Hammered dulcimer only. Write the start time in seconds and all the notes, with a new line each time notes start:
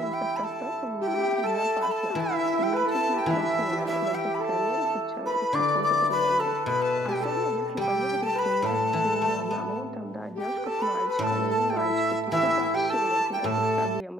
Already playing: G4
0.03 E4
0.44 A4
1.02 G4
1.43 A4
2.16 E4
2.23 E4
2.31 E4
2.38 E4
2.45 E4
2.53 E4
2.61 E4
2.73 B4
2.87 A4
3.14 G4
3.28 E4
3.71 G4
3.85 E4
4.14 G4
4.40 A4
4.85 A4
5.27 B4
5.55 D5
6.13 B4
6.39 A4
6.67 B4
7.08 G4
7.22 A4
7.79 G4
8.36 B4
8.64 A4
10.37 G4
10.66 A4
10.79 B4
11.23 A4
11.50 A4
11.77 E4
12.26 G4
12.33 E4
12.74 G4
12.90 A4
13.45 A4